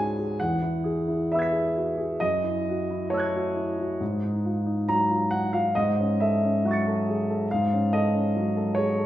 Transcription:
0.00 0.41 G#2 soft
0.00 0.41 C#4 soft
0.00 0.41 D#4 soft
0.00 0.16 F#4 soft
0.00 0.18 G#4 soft
0.00 0.41 F5 medium
0.00 0.40 F#5 medium
0.00 0.39 G#5 medium
0.18 0.40 G#4 soft
0.40 2.16 E2 soft
0.40 1.30 F#5 medium
0.61 0.98 E4 soft
0.84 1.21 G#4 soft
1.08 1.44 E4 soft
1.32 1.68 B3 soft
1.32 2.20 E5 medium
1.32 2.18 B5 soft
1.32 2.18 E6 soft
1.39 2.20 G#6 soft
1.39 2.22 B6 soft
1.51 1.87 G#4 soft
1.76 1.98 F#4 soft
1.98 2.20 G#4 soft
2.20 3.98 F#2 soft
2.20 3.11 D#5 medium
2.44 2.80 E4 soft
2.69 3.04 F#4 soft
2.90 3.25 E4 soft
3.10 3.47 A3 soft
3.10 4.00 C#5 medium
3.10 3.97 A5 soft
3.14 3.98 E6 soft
3.14 4.00 F#6 soft
3.19 4.01 G#6 soft
3.35 3.70 F#4 soft
3.56 3.78 E4 soft
3.79 4.01 F#4 soft
4.00 5.70 G#2 soft
4.24 4.58 D#4 soft
4.45 4.79 F4 soft
4.66 5.00 D#4 soft
4.89 5.23 F#3 soft
4.89 5.31 A#5 medium
5.10 5.44 F4 soft
5.31 5.53 D#4 soft
5.31 5.52 F#5 medium
5.53 5.74 F4 soft
5.53 5.74 F5 medium
5.75 7.43 G#2 soft
5.75 6.18 D#5 medium
6.00 6.33 C#4 soft
6.20 6.54 A4 soft
6.20 7.47 E5 medium
6.43 6.76 C#4 soft
6.65 6.97 F#3 soft
6.65 7.44 F#5 soft
6.65 7.45 C#6 soft
6.71 7.47 A6 soft
6.71 7.48 C#7 soft
6.87 7.19 A4 soft
7.08 7.27 G#4 soft
7.30 7.48 A4 soft
7.51 9.05 G#2 soft
7.51 7.91 F5 medium
7.73 8.04 C#4 soft
7.93 8.25 A4 soft
7.93 8.77 D#5 medium
8.14 8.46 C#4 soft
8.36 8.68 F#3 soft
8.56 8.89 A4 soft
8.75 8.97 G#4 soft
8.75 9.05 C#5 medium
8.98 9.05 A4 soft

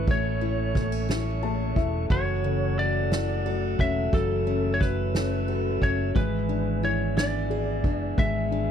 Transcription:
0.00 0.08 A3 medium
0.00 0.41 A3 medium
0.00 6.11 A3 medium
0.00 0.75 C#4 medium
0.00 0.42 E4 medium
0.00 2.06 E5 medium
0.00 2.06 C#6 medium
0.07 1.72 A1 loud
0.07 2.10 E3 medium
0.07 0.74 A3 medium
0.07 1.74 C#5 medium
0.07 kick loud
0.07 ride medium
0.41 1.08 A3 medium
0.41 1.08 E4 soft
0.41 ride medium
0.75 1.42 A3 medium
0.75 0.92 B3 medium
0.75 kick medium
0.75 snare soft
0.75 ride medium
0.92 1.76 C#4 soft
1.09 2.44 A3 medium
1.09 1.75 E4 medium
1.09 snare loud
1.09 ride medium
1.42 2.08 A3 medium
1.42 2.17 G#4 medium
1.42 1.74 A5 medium
1.42 ride soft
1.76 2.08 E1 medium
1.76 3.79 C#4 medium
1.76 2.09 E4 medium
1.76 2.08 E5 medium
1.76 kick medium
1.76 ride medium
2.09 3.75 F#1 loud
2.09 4.13 E3 medium
2.09 2.77 F#3 medium
2.09 2.79 C#5 medium
2.09 4.10 F#5 medium
2.09 6.11 E6 medium
2.09 kick loud
2.09 ride medium
2.44 3.75 C#3 medium
2.44 3.10 A3 medium
2.44 ride soft
2.78 3.44 F#3 medium
2.78 3.80 D5 medium
2.78 ride medium
3.12 4.46 A3 medium
3.12 4.43 E4 medium
3.12 snare loud
3.12 ride medium
3.45 4.11 F#3 medium
3.45 5.47 A4 medium
3.45 ride soft
3.79 4.11 E1 medium
3.79 4.45 C#4 medium
3.79 4.80 C#4 medium
3.79 4.15 E5 medium
3.79 kick medium
3.79 ride medium
4.12 5.78 F#1 loud
4.12 6.15 E3 medium
4.12 4.79 F#3 medium
4.12 4.76 A4 medium
4.12 6.13 E5 medium
4.12 kick loud
4.12 ride medium
4.46 5.14 A3 medium
4.46 5.13 C#4 medium
4.46 ride soft
4.74 4.81 C#5 medium
4.80 5.47 F#3 medium
4.80 5.81 C#4 medium
4.80 5.85 B4 medium
4.80 kick loud
4.80 snare soft
4.80 ride medium
5.14 6.22 A3 medium
5.14 5.80 C#4 medium
5.14 snare loud
5.14 ride medium
5.47 6.13 F#3 medium
5.47 6.22 A4 medium
5.47 ride soft
5.81 6.13 F#1 loud
5.81 6.14 C#4 medium
5.81 6.22 C#4 medium
5.81 6.17 C#5 medium
5.81 kick medium
5.81 ride medium
6.14 7.84 G#1 loud
6.14 8.18 E3 medium
6.14 8.14 G#3 medium
6.14 8.71 G#4 medium
6.14 6.85 B4 loud
6.14 8.71 E5 medium
6.14 kick loud
6.14 ride medium
6.49 7.16 B3 medium
6.49 7.15 D4 medium
6.49 ride soft
6.82 7.83 D4 medium
6.82 8.14 E4 medium
6.82 7.17 C#5 medium
6.82 ride medium
7.16 8.51 B3 medium
7.16 7.82 D4 medium
7.16 8.19 D5 medium
7.16 snare loud
7.16 ride medium
7.50 8.71 G#4 medium
7.50 ride soft
7.84 8.16 F#1 loud
7.84 8.50 D4 medium
7.84 8.71 D4 medium
7.84 kick medium
7.84 ride medium
8.17 8.71 G#1 medium
8.17 8.71 E3 medium
8.17 8.71 G#3 medium
8.17 8.71 E5 medium
8.17 kick loud
8.17 ride medium
8.51 8.71 B3 medium
8.51 8.71 D4 medium
8.51 ride soft

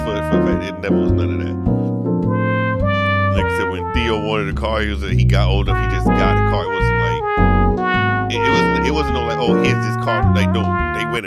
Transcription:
0.00 0.49 D#2 medium
0.00 0.91 D#4 medium
0.32 0.49 F#3 medium
0.32 0.49 A3 medium
0.32 0.49 C4 medium
0.32 0.50 D#4 medium
0.32 0.50 F4 medium
0.51 1.07 F2 medium
0.89 1.61 F#3 medium
0.89 1.61 A3 medium
0.89 1.62 C4 medium
0.89 1.62 D#4 medium
0.89 1.62 F4 medium
1.08 1.64 F#2 medium
1.66 2.21 A#2 medium
1.66 2.00 F#3 medium
1.66 2.00 B3 soft
1.66 2.01 C#4 soft
1.66 2.01 D#4 soft
1.66 2.01 A#4 medium
2.05 3.26 F3 medium
2.05 3.26 C4 soft
2.05 3.26 D4 medium
2.05 3.27 A4 medium
2.05 3.26 A#4 soft
2.22 2.78 A2 medium
2.22 2.84 C5 loud
2.80 3.35 G2 medium
2.80 3.40 D5 loud
3.37 3.92 F2 medium
3.37 3.76 A#4 medium
3.77 4.29 A4 medium
3.94 4.50 D#2 medium
4.51 5.07 C#2 medium
5.09 5.64 B1 medium
5.66 6.21 A1 medium
5.66 6.03 F#4 medium
6.05 6.21 F#3 medium
6.05 6.21 A#3 medium
6.05 6.22 B3 medium
6.05 6.22 D#4 medium
6.05 6.22 G#4 medium
6.05 6.65 G#4 loud
6.23 6.59 G#1 medium
6.61 7.22 A#4 medium
6.61 muted upright bass stroke soft
6.80 7.16 A#1 medium
7.18 7.77 G#4 loud
7.18 muted upright bass stroke soft
7.37 7.73 F#1 medium
7.37 8.25 F#3 medium
7.37 8.25 A#3 medium
7.37 8.26 B3 medium
7.37 8.26 D#4 medium
7.37 8.26 G#4 medium
7.76 8.30 F#4 loud
7.76 muted upright bass stroke soft
7.94 8.49 G#1 medium
8.35 8.94 A#4 loud
8.51 9.06 C#2 medium
8.51 8.86 F3 medium
8.51 8.86 B3 soft
8.51 8.87 C#4 soft
8.51 8.87 D#4 soft
8.51 8.87 G#4 medium
8.93 9.51 G#4 medium
9.08 9.44 D#2 medium
9.47 9.64 F#3 medium
9.47 9.64 A#3 medium
9.47 9.64 D4 medium
9.47 9.64 F4 medium
9.47 10.05 F#4 medium
9.47 9.64 A#4 medium
9.47 muted upright bass stroke soft
9.65 10.20 A#2 medium
10.06 10.21 F4 medium
10.19 10.78 F#2 medium
10.19 10.28 G4 medium
10.27 10.41 F4 medium
10.40 10.53 D#4 medium
10.52 10.62 F4 medium
10.64 11.17 F4 medium
10.79 11.17 D#2 medium

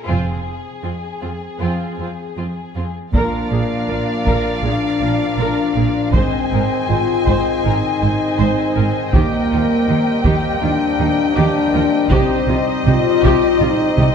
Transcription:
0.06 0.42 F1 soft
0.06 0.15 F2 soft
0.06 0.43 C4 soft
0.06 2.78 C4 soft
0.06 0.43 F4 soft
0.06 2.77 G#4 soft
0.06 2.90 G#4 soft
0.83 0.92 F2 soft
0.83 0.91 C4 soft
0.83 0.92 F4 soft
1.22 1.30 F2 soft
1.22 1.30 C4 soft
1.22 1.30 F4 soft
1.60 1.69 F2 soft
1.60 1.96 C4 soft
1.60 1.97 F4 soft
1.99 2.07 F2 soft
1.99 2.08 C4 soft
1.99 2.09 F4 soft
2.38 2.46 F2 soft
2.38 2.46 C4 soft
2.38 2.46 F4 soft
2.75 2.83 F2 soft
2.75 2.85 C4 soft
2.75 2.84 F4 soft
3.12 3.21 A#1 medium
3.12 3.22 A#2 soft
3.12 6.10 F3 soft
3.12 4.60 A#3 medium
3.12 6.10 D4 soft
3.12 6.11 F4 soft
3.12 3.49 A#4 medium
3.12 6.11 A#4 soft
3.12 6.10 D5 soft
3.12 6.10 F5 soft
3.12 6.11 F5 soft
3.12 taiko medium
3.50 3.58 A#1 soft
3.50 3.59 A#2 soft
3.50 3.60 G#4 soft
3.88 3.97 A#1 soft
3.88 3.97 A#2 soft
3.88 3.96 A#4 soft
4.26 4.34 A#1 soft
4.26 4.34 A#2 soft
4.26 4.61 A#4 medium
4.26 taiko medium
4.62 4.70 A#1 soft
4.62 4.72 A#2 soft
4.62 5.39 D4 medium
4.62 4.71 G#4 soft
5.00 5.08 A#1 soft
5.00 5.09 A#2 soft
5.00 5.10 A#4 soft
5.38 5.46 A#1 medium
5.38 5.47 A#2 medium
5.38 6.13 D4 medium
5.38 5.74 A#4 medium
5.76 5.84 A#1 soft
5.76 5.85 A#2 soft
5.76 5.85 G#4 soft
6.13 6.21 G#1 medium
6.13 6.22 G#2 medium
6.13 9.10 D#3 soft
6.13 6.90 C4 medium
6.13 9.14 C4 soft
6.13 12.12 C4 medium
6.13 9.15 G#4 soft
6.13 6.49 C5 medium
6.13 9.14 C5 medium
6.13 12.07 D#5 soft
6.13 9.13 G#5 soft
6.13 taiko medium
6.51 6.59 G#1 soft
6.51 6.60 G#2 soft
6.51 6.61 A#4 soft
6.88 6.98 G#1 soft
6.88 6.98 G#2 soft
6.88 7.63 F4 medium
6.88 6.99 C5 soft
7.27 7.35 G#1 medium
7.27 7.36 G#2 medium
7.27 7.62 C5 medium
7.27 taiko medium
7.65 7.73 G#1 soft
7.65 7.74 G#2 soft
7.65 8.97 D#4 medium
7.65 7.73 A#4 soft
8.01 8.11 G#1 soft
8.01 8.11 G#2 soft
8.01 8.09 C5 soft
8.39 8.48 G#1 medium
8.39 8.48 G#2 medium
8.39 8.74 C5 medium
8.75 8.85 G#1 soft
8.75 8.86 G#2 soft
8.75 8.83 A#4 soft
9.12 9.22 D#2 medium
9.12 9.23 D#3 medium
9.12 14.14 G3 medium
9.12 10.59 A#3 medium
9.12 12.11 A#3 medium
9.12 9.48 G4 medium
9.12 14.14 G4 medium
9.12 12.11 A#4 medium
9.12 12.07 G5 medium
9.12 taiko medium
9.51 9.60 D#2 soft
9.51 9.60 D#3 soft
9.51 9.59 F4 soft
9.87 9.96 D#2 soft
9.87 9.97 D#3 soft
9.87 9.95 G4 soft
10.24 10.33 D#2 medium
10.24 10.34 D#3 medium
10.24 10.59 G4 medium
10.24 taiko medium
10.61 10.70 D#2 soft
10.61 10.70 D#3 soft
10.61 11.35 D4 medium
10.61 10.69 F4 medium
10.98 11.06 D#2 soft
10.98 11.08 D#3 medium
10.98 11.07 G4 soft
11.35 11.44 D#2 medium
11.35 11.45 D#3 medium
11.35 12.09 D4 loud
11.35 11.70 G4 medium
11.73 11.81 D#2 soft
11.73 11.82 D#3 medium
11.73 11.82 F4 soft
12.10 12.18 C2 medium
12.10 12.19 C3 medium
12.10 14.14 C4 medium
12.10 12.88 C4 medium
12.10 14.14 D#4 medium
12.10 12.45 G4 medium
12.10 14.14 C5 medium
12.10 14.14 D#5 medium
12.10 taiko medium
12.47 12.55 C2 medium
12.47 12.57 C3 medium
12.47 12.56 F4 medium
12.85 12.93 C2 medium
12.85 12.95 C3 medium
12.85 13.61 F4 loud
12.85 12.95 G4 medium
12.85 taiko mid medium
13.23 13.32 C2 medium
13.23 13.32 C3 medium
13.23 13.58 G4 medium
13.23 taiko medium
13.60 13.69 C2 medium
13.60 13.69 C3 medium
13.60 14.14 D#4 loud
13.60 13.68 F4 medium
13.60 taiko mid medium
13.98 14.07 C2 medium
13.98 14.07 C3 medium
13.98 14.06 G4 medium
13.98 taiko mid medium

